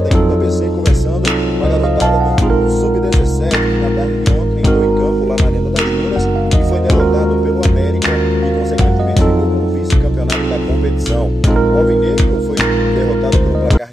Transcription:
Already playing: tine electric piano G#4 A#4 C5 C#5 D#5
0.11 fingered electric bass F2, tine electric piano F#3 C4 D#4 F4, kick, closed hi-hat
0.15 tine electric piano A4
0.86 fingered electric bass C2, kick, closed hi-hat
1.24 tine electric piano F#3 C4 D#4 F4, finger snap, closed hi-hat
1.28 tine electric piano A4
1.64 fingered electric bass C#2, tine electric piano C5 D#5
1.84 tine electric piano D#5 F5
2.00 fingered electric bass B1, tine electric piano F5 A5, closed hi-hat
2.21 tine electric piano F#5
2.38 tine electric piano G#3 C4 D#4 F4, kick, closed hi-hat
2.43 tine electric piano G#4
2.50 tine electric piano A#4
3.13 fingered electric bass C2, kick, closed hi-hat
3.51 fingered electric bass A#1, tine electric piano G#3 C4 D#4 F4, finger snap, closed hi-hat
3.56 tine electric piano A#4
4.26 fingered electric bass A1, kick, closed hi-hat
4.64 fingered electric bass G#1, tine electric piano G#3 C4 D#4 F#4 A#4, kick, closed hi-hat
5.38 fingered electric bass F1, kick, closed hi-hat
5.76 tine electric piano G#3 B3 D#4 F#4, finger snap, closed hi-hat
5.80 tine electric piano C4 A#4
6.16 fingered electric bass F#1, tine electric piano F#5
6.36 tine electric piano F5
6.51 fingered electric bass E2, tine electric piano D#5, kick, closed hi-hat
6.73 tine electric piano C5
6.89 fingered electric bass D#2, tine electric piano G#3 C#4 F4 F#4, kick, closed hi-hat
6.94 tine electric piano A4
7.00 tine electric piano A#4
7.63 fingered electric bass F2, kick, closed hi-hat
8.02 fingered electric bass D#2, tine electric piano G#3 C#4 F4, finger snap, closed hi-hat
8.07 tine electric piano F#4 A#4
8.43 tine electric piano F5
8.78 fingered electric bass F#2, tine electric piano F#5, kick, closed hi-hat
9.00 tine electric piano D#5
9.17 fingered electric bass F2, tine electric piano F#3 C4 D#4 F4, kick, closed hi-hat
9.21 tine electric piano A4
9.90 fingered electric bass C2, kick, closed hi-hat
10.30 tine electric piano F#3 C4 D#4 F4, finger snap, closed hi-hat
10.34 tine electric piano A4
10.69 fingered electric bass C#2
11.06 fingered electric bass B1, closed hi-hat
11.44 fingered electric bass A#1, tine electric piano G#3 C4 D#4 F4, kick, closed hi-hat
11.49 tine electric piano A4
11.56 tine electric piano A#4
12.18 fingered electric bass C2, kick, closed hi-hat
12.57 fingered electric bass A#1, tine electric piano G#3 C4 D#4 F4, finger snap, closed hi-hat
12.61 tine electric piano A#4
13.15 tine electric piano A#4
13.32 fingered electric bass D2, tine electric piano C5, kick, closed hi-hat
13.55 tine electric piano D#5
13.70 fingered electric bass C#2, tine electric piano G#3 C4 D#4 F4, kick, closed hi-hat

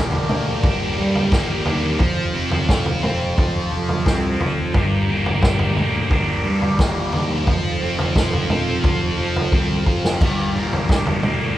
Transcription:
Already playing: picked electric bass G1, distorted electric guitar G3 A#3 D4, string machine G4 A#4 D5 A#5
0.12 floor tom
0.29 picked electric bass D2, distorted electric guitar A#3, mid tom, low conga
0.47 high conga
0.63 picked electric bass G1, distorted electric guitar D4, kick, floor tom
0.97 picked electric bass G2, distorted electric guitar G3, high conga
1.15 floor tom
1.32 picked electric bass G1, distorted electric guitar A#3, kick, snare
1.50 high conga
1.65 picked electric bass D#2, distorted electric guitar D4, floor tom, low conga
1.84 high conga
1.99 picked electric bass F1, distorted electric guitar F3, string machine F4 A4 C5 A5, kick, floor tom
2.34 picked electric bass F1, distorted electric guitar C4
2.51 floor tom
2.68 picked electric bass F1, distorted electric guitar F4, kick, snare, mid tom
2.86 floor tom
3.03 picked electric bass F1, distorted electric guitar C4, mid tom, low conga
3.22 high conga
3.37 picked electric bass F1, distorted electric guitar F4, kick, floor tom
3.72 picked electric bass F1, distorted electric guitar F3, high conga
3.89 floor tom
4.06 picked electric bass C2, distorted electric guitar C4, kick, snare
4.25 high conga
4.40 picked electric bass F1, distorted electric guitar F4, floor tom, low conga
4.59 high conga
4.74 picked electric bass G1, distorted electric guitar G2, string machine G4 A#4 D5 A#5, kick, floor tom
5.08 picked electric bass G1, distorted electric guitar A#3
5.26 floor tom
5.42 picked electric bass G1, distorted electric guitar D4, kick, snare, mid tom
5.59 floor tom
5.77 picked electric bass D2, distorted electric guitar A#3, mid tom, low conga
5.95 high conga
6.10 picked electric bass G1, distorted electric guitar D4, kick, floor tom
6.45 picked electric bass G2, distorted electric guitar G3, high conga
6.62 floor tom
6.79 picked electric bass G1, distorted electric guitar A#3, kick, snare
6.97 high conga
7.13 picked electric bass D#2, distorted electric guitar D4, floor tom, low conga
7.31 high conga
7.47 picked electric bass F1, distorted electric guitar F3, string machine F4 A4 C5 A5, kick, floor tom
7.81 picked electric bass F1, distorted electric guitar C4
7.99 floor tom, low conga
8.15 picked electric bass F1, distorted electric guitar F4, kick, snare, mid tom
8.33 floor tom
8.50 picked electric bass F1, distorted electric guitar C4, mid tom, low conga
8.68 high conga
8.83 picked electric bass F1, distorted electric guitar F4, kick, floor tom
9.18 picked electric bass F1, distorted electric guitar F3, high conga
9.36 floor tom
9.52 picked electric bass C2, distorted electric guitar C4, kick, high tom
9.71 high conga
9.86 picked electric bass F1, distorted electric guitar F4, kick, low conga
10.05 snare, low conga
10.20 picked electric bass G1, distorted electric guitar G2, string machine G4 A#4 D5 A#5, kick, floor tom, crash
10.54 picked electric bass G1, distorted electric guitar A#3
10.73 floor tom
10.89 picked electric bass G1, distorted electric guitar D4, kick, snare, mid tom
11.07 floor tom
11.23 picked electric bass D2, distorted electric guitar A#3, mid tom, low conga
11.41 high conga

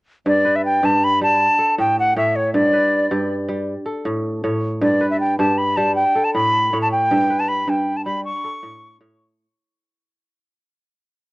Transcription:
0.26 kora G2, flute D5
0.45 kora B4
0.56 flute E5
0.65 flute G5
0.83 kora G2 G4, flute A5
1.04 flute B5
1.21 kora G3, flute A5
1.59 kora A4
1.78 kora A2, flute G5
1.99 flute F#5
2.16 kora A2 C#5, flute E5
2.36 flute C#5
2.54 kora G2, flute D5
2.73 kora B4
3.11 kora G2 G4
3.49 kora G3
3.86 kora A4
4.05 kora A2
4.44 kora A2 C#5
4.81 kora G2, flute D5
5.01 kora B4
5.10 flute E5
5.20 flute G5
5.39 kora G2 G4, flute A5
5.58 flute B5
5.77 kora G3, flute A5
5.95 flute G5
6.15 kora A4
6.24 flute A5
6.34 kora A2, flute B5
6.73 kora A2 C#5
6.82 flute A5
6.92 flute G5
7.11 kora G2
7.30 kora B4
7.40 flute A5
7.48 flute B5
7.68 kora G2, flute G5
7.97 flute A5
8.05 kora G3, flute B5
8.25 flute C#6
8.44 kora A4
8.63 kora A2
9.01 kora A2 C#5

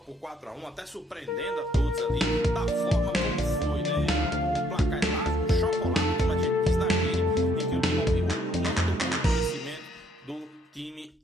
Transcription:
1.27 soft synth lead A#4
1.74 analog synth bass A#1, string machine D3 F3 A#3 F4, soft synth lead A#4, kick, closed hi-hat
1.98 closed hi-hat
2.10 analog synth bass A#1
2.21 analog synth bass A#1, soft synth lead A#4, snare, closed hi-hat
2.45 analog synth bass A#1, kick, closed hi-hat
2.68 soft synth lead D5, closed hi-hat
2.91 analog synth bass A#1, kick, closed hi-hat
3.15 analog synth bass A#1, soft synth lead C5, snare, closed hi-hat
3.38 analog synth bass A#1, soft synth lead D5, closed hi-hat
3.62 analog synth bass D2, string machine A3, closed hi-hat
3.85 soft synth lead D5, closed hi-hat
3.97 analog synth bass D2
4.08 analog synth bass D2, soft synth lead F5, snare, closed hi-hat
4.32 analog synth bass D2, closed hi-hat
4.55 closed hi-hat
4.79 analog synth bass D2, kick, closed hi-hat
5.02 analog synth bass D2, soft synth lead A4, snare, closed hi-hat
5.26 analog synth bass D2, closed hi-hat
5.49 analog synth bass F2, string machine C3 G3, soft synth lead A4, kick, closed hi-hat
5.73 closed hi-hat
5.84 analog synth bass F2
5.96 analog synth bass F2, soft synth lead A4, snare, closed hi-hat
6.19 analog synth bass F2, soft synth lead A4, kick, closed hi-hat
6.43 closed hi-hat
6.66 analog synth bass F2, kick, closed hi-hat
6.90 analog synth bass F2, snare, closed hi-hat
7.13 analog synth bass F2, closed hi-hat
7.37 analog synth bass F2, string machine D#4, closed hi-hat
7.60 closed hi-hat
7.72 analog synth bass F2
7.83 analog synth bass F2, snare, closed hi-hat
8.07 analog synth bass F2, kick, closed hi-hat
8.30 clap, closed hi-hat
8.54 analog synth bass F2, closed hi-hat
8.66 clap
8.77 analog synth bass F2, clap, closed hi-hat
9.01 analog synth bass F2, clap, closed hi-hat
9.13 clap
9.24 analog synth bass A#1, soft synth lead A#4, kick, crash

